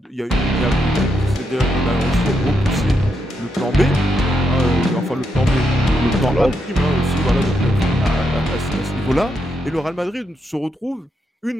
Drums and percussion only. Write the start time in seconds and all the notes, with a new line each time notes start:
0.31 kick, ride
0.54 snare
0.71 kick, ride
0.95 snare, ride
1.36 ride
1.60 kick, ride
2.01 ride
2.14 kick
2.26 snare, ride
2.66 kick, ride
2.90 kick, ride
3.12 snare
3.30 ride
3.54 snare, ride
3.75 kick
3.95 ride
4.19 kick, ride
4.60 ride
4.83 snare, ride
5.23 ride
5.47 kick, crash
5.87 kick, ride
6.12 snare, ride
6.53 ride
6.76 kick, ride
7.17 ride
7.29 kick
7.42 snare, ride
7.82 kick, ride
8.06 kick, ride
8.46 ride
8.72 snare, ride
9.11 kick, ride
9.36 kick, ride
9.76 ride
9.91 snare
10.01 snare, ride
10.44 snare
10.55 snare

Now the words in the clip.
il y a, il n'y a- donc c'est-à-dire, on a aussi repoussé le plan B, hein, euh, enfin le plan B, le plan A prime hein, aussi, voilà, donc Ah, euh, prime. à, à- à ce à ce niveau-là. Et le Real Madrid se retrouve une